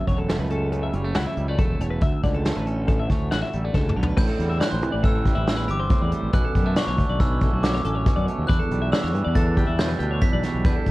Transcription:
Already playing: clean electric guitar F#2 A3 C#4
0.07 fingered electric bass E1, clean electric guitar F#3 C#5, kick, closed hi-hat
0.18 clean electric guitar A4
0.28 clean electric guitar A3, snare, closed hi-hat
0.39 fingered electric bass C#2, clean electric guitar B4
0.50 clean electric guitar C#4 A4, closed hi-hat
0.72 clean electric guitar C#3 A4, closed hi-hat
0.83 clean electric guitar E5
0.93 fingered electric bass F#1, clean electric guitar G3 C#5, closed hi-hat
1.04 clean electric guitar A3
1.14 fingered electric bass C#2, clean electric guitar E4 F#5, snare, closed hi-hat
1.27 clean electric guitar E5
1.37 fingered electric bass C#2, clean electric guitar G3, closed hi-hat
1.48 clean electric guitar A3 D5
1.58 fingered electric bass E1, clean electric guitar F#2 A4, kick, closed hi-hat
1.79 fingered electric bass E1, clean electric guitar E2 C#5, closed hi-hat
1.91 clean electric guitar B4
2.01 fingered electric bass D2, clean electric guitar D2 E5, kick, closed hi-hat
2.23 fingered electric bass C#2, clean electric guitar D3 D5, kick, closed hi-hat
2.34 clean electric guitar A4
2.45 clean electric guitar A3, snare, closed hi-hat
2.56 fingered electric bass A1, clean electric guitar B4
2.66 clean electric guitar C#4 A4, closed hi-hat
2.87 clean electric guitar A2 A4, kick, closed hi-hat
3.00 clean electric guitar E5
3.10 fingered electric bass D2, clean electric guitar A3 C#5, kick, snare, closed hi-hat
3.31 fingered electric bass A1, clean electric guitar F#4 F#5, snare, closed hi-hat
3.42 clean electric guitar E5
3.53 fingered electric bass A1, clean electric guitar G3, closed hi-hat
3.65 clean electric guitar A3 D5
3.74 fingered electric bass C#2, clean electric guitar D2 A4, kick, snare
3.89 mid tom
3.96 fingered electric bass B1, clean electric guitar D3 C#5
4.03 floor tom
4.07 clean electric guitar B4
4.17 fingered electric bass A1, clean electric guitar A2 A3 B4, glockenspiel G6, kick, crash
4.28 clean electric guitar C4 A4
4.39 fingered electric bass E2, clean electric guitar G3, closed hi-hat
4.50 clean electric guitar E5
4.60 clean electric guitar D5, glockenspiel F#6, snare, closed hi-hat
4.71 fingered electric bass A1, clean electric guitar C5
4.82 fingered electric bass C2, clean electric guitar E3, closed hi-hat
4.92 fingered electric bass A1, clean electric guitar D5
5.03 clean electric guitar C4 A4, glockenspiel E6, kick, closed hi-hat
5.25 clean electric guitar G3 G4, kick, closed hi-hat
5.35 fingered electric bass A1, clean electric guitar E4
5.47 clean electric guitar E2, glockenspiel E6, snare, closed hi-hat
5.57 clean electric guitar B4
5.68 fingered electric bass G1, clean electric guitar C4 G4, glockenspiel D6, closed hi-hat
5.80 clean electric guitar C5
5.90 clean electric guitar A2 C4, kick, closed hi-hat
6.01 fingered electric bass E2, clean electric guitar D5
6.12 clean electric guitar G3 C5, closed hi-hat
6.23 fingered electric bass A1
6.33 fingered electric bass B1, clean electric guitar B2 C#4 B4, glockenspiel F#6, kick, closed hi-hat
6.45 clean electric guitar A4
6.55 fingered electric bass F#2, clean electric guitar G3, kick, closed hi-hat
6.66 clean electric guitar A3 E5
6.76 clean electric guitar D5, glockenspiel C#6, snare, closed hi-hat
6.87 fingered electric bass B1, clean electric guitar C#5
6.97 fingered electric bass D2, clean electric guitar D3, kick, closed hi-hat
7.09 fingered electric bass B1, clean electric guitar D5
7.20 clean electric guitar C#4 B4, glockenspiel E6, kick, closed hi-hat
7.41 clean electric guitar A3 A4, kick, closed hi-hat
7.52 fingered electric bass B1, clean electric guitar F#4
7.63 clean electric guitar F#2, glockenspiel D6, snare, closed hi-hat
7.75 clean electric guitar C#5
7.85 fingered electric bass A1, clean electric guitar C#4 A4, closed hi-hat
7.95 clean electric guitar C#5
8.06 clean electric guitar B2 C#4, kick, closed hi-hat
8.16 fingered electric bass F#2, clean electric guitar D5
8.27 clean electric guitar A3 C#5, closed hi-hat
8.38 fingered electric bass D#2
8.47 fingered electric bass E2, clean electric guitar E2 D4 B4, glockenspiel F#6, kick, closed hi-hat
8.59 clean electric guitar A4
8.71 fingered electric bass B1, clean electric guitar G3, closed hi-hat
8.82 clean electric guitar E5
8.92 clean electric guitar D5, glockenspiel E6, snare, closed hi-hat
9.03 fingered electric bass E2, clean electric guitar C#5
9.14 fingered electric bass G2, clean electric guitar E3, closed hi-hat
9.24 fingered electric bass E2, clean electric guitar D5
9.35 clean electric guitar D4 A4, glockenspiel A6, kick, snare, closed hi-hat
9.57 clean electric guitar G3 G4, kick, closed hi-hat
9.67 fingered electric bass E2, clean electric guitar E4
9.79 clean electric guitar B2, glockenspiel G6, snare, closed hi-hat
9.88 clean electric guitar B4
9.99 fingered electric bass D2, clean electric guitar D4 G4, closed hi-hat
10.11 clean electric guitar C#5
10.21 clean electric guitar E2 D4, glockenspiel B6, kick, closed hi-hat
10.33 fingered electric bass B1, clean electric guitar D5
10.43 clean electric guitar G3 C#5, snare, closed hi-hat
10.54 fingered electric bass B1
10.64 fingered electric bass E2, clean electric guitar E2 D4 B4, glockenspiel G6, kick, closed hi-hat
10.76 clean electric guitar A4
10.86 fingered electric bass B1, kick, closed hi-hat

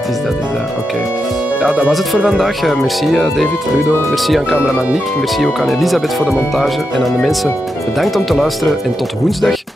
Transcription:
Already playing: harpsichord B2, bassoon B2, violin B4, recorder D5
0.14 harpsichord D3, bassoon D3
0.41 harpsichord C#3 F#4 C#5, bassoon C#3, violin C#5, recorder E5
0.68 harpsichord B2, bassoon B2
0.96 harpsichord A#2, bassoon A#2, recorder F#5
1.22 harpsichord B2, bassoon B2, recorder E5
1.50 harpsichord C#3, bassoon C#3, recorder C#5
1.77 harpsichord D3, bassoon D3, recorder D5
2.04 harpsichord E3 F#4 B4, bassoon E3, recorder C#5
2.31 harpsichord D3, bassoon D3, recorder B4
2.58 harpsichord C#3, bassoon C#3, recorder B5
2.84 harpsichord F#2, bassoon F#2, violin B4, recorder G5
3.10 harpsichord D#2, bassoon D#2, recorder A5
3.37 harpsichord E2, bassoon E2, recorder C6
3.63 harpsichord D#2 A3 F#4 B4, bassoon D#2, recorder B5
3.92 harpsichord E2, bassoon E2, recorder D#6
4.18 harpsichord F#2, bassoon F#2
4.45 harpsichord E2 G4 B4, bassoon E2, violin G4, recorder E6
4.73 harpsichord F#2, bassoon F#2, recorder D6
4.99 harpsichord G2, bassoon G2, recorder C#6
5.04 recorder C6
5.25 bassoon A2, harpsichord A2 A3 E4 C5, violin F#4, recorder B5
5.54 harpsichord B2, bassoon B2
5.67 recorder A5
5.82 bassoon C3, harpsichord C3
6.08 harpsichord B2 E4 B4, bassoon B2, violin E4, recorder G5
6.36 harpsichord D3, bassoon D3, recorder F#5
6.63 bassoon C3, harpsichord C3
6.90 harpsichord B2 F#4 B4, bassoon B2, violin F#4, recorder E5
7.18 harpsichord G2, bassoon G2, recorder D#5
7.46 harpsichord F#2, bassoon F#2, recorder F#5
7.75 bassoon E2, harpsichord E2, violin G4, recorder F5
7.79 recorder E5
8.03 bassoon F#2, harpsichord F#2
8.30 harpsichord A2, bassoon A2
8.59 bassoon G2, harpsichord G2 E4 B4
8.88 harpsichord F#2, bassoon F#2
9.15 bassoon D2, harpsichord D2
9.41 bassoon E2, harpsichord E2 E4 B4, violin G4, recorder B4

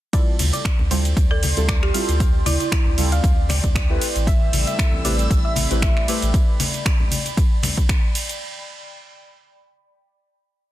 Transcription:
0.13 synth stab G3 C4 E4 F4 A4, synth pluck D5, ambient pad D5, kick, closed hi-hat, ride, cabasa
0.19 ambient pad G5
0.39 sub bass D2, open hi-hat, ride, high conga, cabasa
0.53 synth pluck D5, closed hi-hat, cabasa
0.65 finger snap, kick, closed hi-hat, cabasa
0.79 sub bass D2, low conga
0.84 ambient pad C6
0.91 synth stab G3 C4 E4 F4 A4, synth pluck C5, open hi-hat, ride, high conga, cabasa
1.05 closed hi-hat, cabasa
1.17 sub bass D2, kick, closed hi-hat, ride, cabasa
1.31 marimba A4, synth pluck D5
1.43 open hi-hat, ride, high conga, cabasa
1.57 sub bass D2, synth stab G3 C4 E4 F4 A4, closed hi-hat, cabasa
1.68 synth pluck D5, finger snap, kick, closed hi-hat, ride, cabasa
1.83 marimba G4, finger snap
1.94 synth stab G3 C4 E4 F4 A4, marimba G4, open hi-hat, ride, cabasa
2.08 sub bass D2, closed hi-hat, cabasa
2.20 kick, closed hi-hat, ride, cabasa
2.46 sub bass D2, marimba E4, synth pluck D5, open hi-hat, ride, high conga, cabasa
2.60 marimba E4, closed hi-hat, cabasa
2.72 finger snap, kick, closed hi-hat, cabasa
2.85 sub bass D2, low conga
2.98 synth stab G3 C4 E4 F4 A4, open hi-hat, ride, high conga, cabasa
3.12 synth pluck F5, closed hi-hat, cabasa
3.24 sub bass D2, kick, closed hi-hat, ride, cabasa
3.49 synth pluck D5, finger snap, open hi-hat, ride, high conga, low conga, cabasa
3.64 sub bass D2, kick, closed hi-hat, cabasa
3.75 finger snap, kick, closed hi-hat, ride, cabasa
3.89 synth stab A3 C4 E4 G4 B4
4.01 open hi-hat, ride, cabasa
4.16 sub bass A1, closed hi-hat, cabasa
4.22 ambient pad B5
4.27 analog synth pad G3 A3 C4 E4 A4, synth pluck E5, string machine E6, kick, closed hi-hat, ride, cabasa
4.53 sub bass A1, open hi-hat, ride, high conga, cabasa
4.67 synth pluck E5, closed hi-hat, cabasa
4.79 finger snap, kick, closed hi-hat, cabasa
4.92 sub bass A1, low conga
5.05 synth stab A3 C4 E4 G4 B4, synth pluck D5, open hi-hat, ride, high conga, cabasa
5.19 closed hi-hat, cabasa
5.30 sub bass A1, kick, closed hi-hat, ride, cabasa
5.45 synth pluck E5
5.56 open hi-hat, ride, high conga, cabasa
5.70 sub bass A1, synth stab A3 C4 E4 G4 B4, closed hi-hat, cabasa
5.82 synth pluck E5, finger snap, kick, closed hi-hat, cabasa
5.97 finger snap
6.08 synth stab A3 C4 E4 G4 B4, open hi-hat, ride, cabasa
6.22 sub bass A1, closed hi-hat, cabasa
6.34 kick, closed hi-hat, ride, cabasa
6.60 open hi-hat, ride, high conga, cabasa
6.74 closed hi-hat, cabasa
6.86 finger snap, kick, closed hi-hat, cabasa
7.00 low conga
7.11 open hi-hat, ride, high conga, cabasa
7.26 closed hi-hat, cabasa
7.37 kick, closed hi-hat, ride, cabasa
7.63 finger snap, open hi-hat, ride, high conga, low conga, cabasa
7.77 kick, closed hi-hat, cabasa
7.89 finger snap, kick, closed hi-hat, ride, cabasa
8.15 open hi-hat, ride, cabasa
8.29 closed hi-hat, cabasa

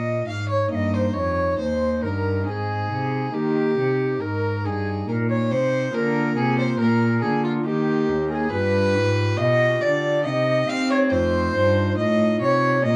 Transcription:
Already playing: pipe organ A#2, cello A#2, violin D#5, flute D#5
0.26 pipe organ G#2, cello G#2, flute F5, violin F5
0.49 violin C#5, flute C#5
0.66 pipe organ A#3 D#4
0.70 pipe organ G2, cello G2, violin D#5, flute F5
0.75 flute D#5
0.93 flute C5, violin C5
1.13 pipe organ F2, cello F2, violin C#5, flute D#5
1.19 flute C#5
1.58 pipe organ D#2, cello D#2, violin C5, flute C5
2.03 pipe organ G2, cello G2, flute A#4, violin A#4
2.40 pipe organ G#3 C4 D#4
2.46 pipe organ G#2, cello G#2, violin G#4, flute A#4
2.50 flute G#4
2.90 cello C3, pipe organ C3
3.29 pipe organ A#3 D#4
3.33 pipe organ D#3, cello D#3, violin G4, flute G4
3.77 pipe organ C3, cello C3
4.21 pipe organ G#2, cello G#2, violin A#4, flute A#4
4.65 pipe organ G2, cello G2, flute G#4, violin G#4
5.08 pipe organ A#2, cello A#2, flute A#4, violin A#4
5.30 flute C#5, violin C#5
5.51 pipe organ C3, cello C3, flute C5, violin C5
5.89 pipe organ A#3 F4 G#4
5.93 pipe organ D3, cello D3, flute A#4, violin A#4
6.36 pipe organ C3, cello C3, violin G#4, flute G#4
6.58 violin C5, flute D5
6.62 flute C5
6.79 pipe organ A#2, cello A#2, flute A#4, violin A#4
7.22 pipe organ D3, cello D3, violin G#4, flute G#4
7.44 violin F4, flute F4
7.61 pipe organ A#3 D#4 G4, violin G4
7.65 pipe organ D#3, cello D#3, flute G4
8.08 pipe organ D#2, cello D#2
8.30 violin G#4, flute A#4
8.34 flute G#4
8.49 pipe organ G2 F4 G4, cello G2, violin B4, flute B4
8.95 cello G#2, pipe organ G#2
9.38 cello B2, pipe organ B2, violin D#5, flute D#5 F5
9.82 pipe organ D3, cello D3, violin D5, flute D5
10.23 cello C3, pipe organ C3 D#4 G4, violin D#5, flute F5
10.28 flute D#5
10.68 cello C4, pipe organ C4, flute F5, violin F5
10.91 flute C#5, violin C#5
11.07 pipe organ A3 D#4 F4, violin C5
11.12 cello F2, pipe organ F2, flute C5
11.55 cello G2, pipe organ G2
11.98 cello A2, pipe organ A2, violin D#5, flute D#5
12.41 pipe organ C3, cello C3, violin C#5, flute C#5 D#5
12.80 pipe organ A#3 C#4 F4
12.84 pipe organ A#2, cello A#2, flute D#5, violin D#5

